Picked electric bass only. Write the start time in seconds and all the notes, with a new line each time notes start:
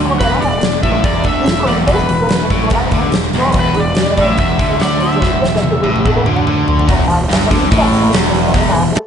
Already playing: D2
0.21 E1
0.42 E1
0.62 E1
0.83 A1
1.04 E1
1.25 D2
1.47 E1
1.66 E1
1.88 E1
2.09 E1
2.29 E1
2.50 A1
2.71 E1
2.92 D2
3.14 E1
3.33 E1
3.55 E1
3.77 E1
3.97 E1
4.18 A1
4.39 E1
4.60 D2
4.82 D2
5.23 E1
5.44 E1
5.64 E1
5.85 A1
6.06 E1
6.28 D2
6.47 D2
6.89 E1
7.10 E1
7.30 G1
7.51 D2
7.72 A1
8.13 E1
8.55 E1
8.75 E1
8.95 G1